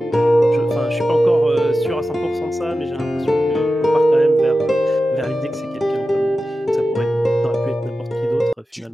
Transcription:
Already playing: D#3 F4 A4
0.12 A#2 A#3 D4 F4 A#4
0.42 C5
0.71 D5
1.00 A#4
1.57 A4
1.85 F2 F4
2.14 F4
2.71 C4
2.98 C3 F4
3.26 D3 A4
3.55 D#3 D#4
3.84 A#4
4.39 G4
4.60 D5
4.69 C5
5.22 C3 D5
5.53 D5
5.81 G4
6.09 G4
6.38 G4
6.68 A4
6.95 A#2 A#4
7.25 C5
7.54 D5
7.82 F4
8.11 A#4
8.40 C5

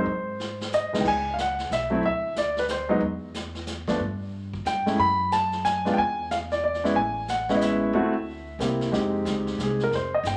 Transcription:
Already playing: C5
0.06 G#2, brush sweep
0.40 snare
0.61 snare
0.72 D#5, snare, hi-hat pedal
0.92 C#2 E3 G#3 B3 D#4, muted upright bass stroke, snare
1.01 G5
1.05 C#2 G#5, brush sweep, kick, crash
1.34 F5
1.38 F#5, snare, hi-hat pedal
1.59 snare
1.70 B1 E5, snare, hi-hat pedal
1.90 F#3 A3 C4 E4
2.03 D2 E5, brush sweep
2.36 D5, snare, hi-hat pedal
2.57 B4, snare
2.68 C5, snare, hi-hat pedal
2.89 F#3 G#3 B3 D#4
3.01 E2, brush sweep
3.34 snare, hi-hat pedal
3.55 snare
3.67 snare, hi-hat pedal
3.88 F3 A3 B3 D4, kick, snare
3.99 G2, brush sweep
4.53 kick
4.65 G2 G5, snare, hi-hat pedal
4.86 G#3 A3 C#4 E4, snare
4.98 F#2 B5, brush sweep
5.32 A5, snare, hi-hat pedal
5.52 snare
5.65 G#5, snare, hi-hat pedal
5.85 G#3 B3 D4 F4, snare
5.94 E2 G5
5.98 G#5, brush sweep
6.31 F5, snare, hi-hat pedal
6.51 D5, snare
6.64 D5
6.74 snare
6.84 G#3 B3 C#4 E4, snare
6.95 A1 G#5, brush sweep
7.28 F#5, snare, hi-hat pedal
7.49 G#3 B3 C#4 E4, snare
7.56 D#5
7.61 E5, snare, hi-hat pedal
7.93 D2 A3 C4 E4 F#4, brush sweep
8.59 C2 A#3 C4 E4 G4, snare, hi-hat pedal
8.81 snare
8.92 F2 G#3 C4 D#4 G4, brush sweep, snare
9.25 C#2, snare, hi-hat pedal
9.47 snare
9.58 C2, snare, hi-hat pedal
9.63 G#4
9.80 A#4, snare
9.91 F1, brush sweep, snare
9.95 C5
10.14 D#5
10.23 G1 G5, snare, hi-hat pedal

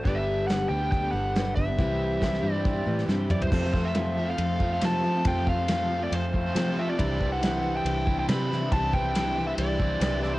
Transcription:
0.05 G1 G2 D3 G3 B3 D4 G4 B4 D5, kick, closed hi-hat
0.15 E5
0.47 G2 D3 G3 B3 D4 G4 F#5, snare, closed hi-hat
0.69 D2 G2 D3 G3 B3 D4 G4 G5
0.81 G3 B3 D4 G4
0.92 G5, kick, closed hi-hat
1.03 G3 B3 D4 G4
1.12 G1 G3 B3 D4 F#5
1.16 G4
1.35 G2 D3 G3 B3 D4 G4, snare, closed hi-hat
1.56 G1 G3 B3 D4 G4 E5, kick
1.67 G3 B3 D4 G4
1.78 C2 C3 E3 G3 C4 E4 G4 C5, kick, closed hi-hat
2.21 C3 E3 G3 E4 G4, kick, snare, closed hi-hat
2.34 snare
2.43 G2 C3 E3 G3 E4 G4
2.54 G3 E4 G4 D5
2.65 kick, closed hi-hat
2.74 G3 E4 G4
2.86 A2 E3 G3 E4 G4
2.99 snare
3.08 G2 C3 E3 G3 E4 G4, snare
3.29 F#2 E3 G3 E4 G4 D5, mid tom
3.41 G3 E4 G4 C5, floor tom
3.51 F2 C3 F3 A3 C4 F4 A4 C5, kick, crash
3.73 F3 A3 C4 F4, kick, snare
3.85 E5
3.94 F2 C3 F3 A3 C4 F4, snare, ride bell
4.16 F3 A3 C4 F4
4.27 F3 A3 C4 F4 F5
4.37 F2 F3 A3 C4 F4, ride bell
4.59 F3 A3 C4 F4, kick
4.73 F5
4.81 F2 C3 F3 A3 C4 F4 A5, snare, ride bell
5.04 F3 A3 C4 F4
5.14 F3 A3 C4 F4
5.25 F2 C3 F3 A3 C4 F4 G5, kick, ride bell
5.46 F3 A3 C4 F4 F5, kick
5.68 F2 C3 F3 A3 C4 F4, snare, ride bell
5.89 F3 A3 C4 F4
6.00 F3 A3 C4 F4 D5
6.10 F2 F3 A3 C4 F4, ride bell
6.15 C5
6.32 F3 A3 C4 F4, kick
6.54 F2 C3 F3 A3 C4 F4, snare, ride bell
6.76 F3 A3 C4 F4 E5
6.87 F3 A3 C4 F4 D5
6.97 C2 C3 E3 G3 C4 D4 E4 G4 C5, kick, ride bell
7.19 E3 G3 C4 D4 E4, kick
7.32 F#5
7.41 C3 E3 G3 C4 D4 E4, snare, ride bell
7.62 E3 G3 D4 E4
7.74 G3 D4 E4 G5
7.84 C2 E3 G3 D4 E4, ride bell
8.05 E3 G3 C4 D4 E4, kick
8.10 E4
8.19 G5
8.28 C3 E3 G3 C4 D4 E4 B5, snare, ride bell
8.49 E3 G3 C4 E4, snare
8.53 D4 E4
8.61 G3 D4 E4
8.72 C2 C3 E3 G3 C4 D4 E4 A5, kick, ride bell
8.92 E3 G3 C4 D4 E4 G5, kick
8.97 E4
9.15 C3 E3 G3 C4 D4 E4, snare, ride bell
9.36 E3 G3 D4 E4
9.46 G3 D4 E4 E5
9.58 C2 E3 G3 D4 E4 D5, ride bell
9.78 E3 G3 C4 D4 E4, kick
10.00 C2 C3 E3 G3 C4 D4 E4, snare, ride bell
10.21 E3 G3 C4 D4 E4 D5, snare
10.33 D4 E4 C5

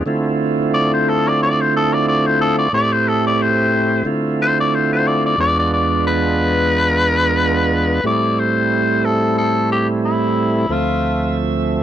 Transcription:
0.06 D3 A3 C4 E4 F4
0.74 D5
0.94 C5
1.09 A4
1.28 D5
1.43 D5
1.61 C5
1.76 A4
1.94 D5
2.08 D5
2.27 C5
2.41 A4
2.59 D5
2.72 A2 A3 C4 E4 G4 D5
2.93 C5
3.08 A4
3.27 D5
3.42 C5
4.05 D3 A3 C4 E4 F4
4.42 C5
4.60 D5
4.75 C5
4.93 C5
5.07 D5
5.26 D5
5.38 E2 G#3 B3 D4 F4 D5
5.59 D5
5.73 D5
6.07 B4
8.04 A2 G3 A3 C4 E4 D5
8.40 C5
9.05 A4
9.38 A4
9.72 G4
10.05 E4
10.69 D2 F3 A3 C4 F4 E5

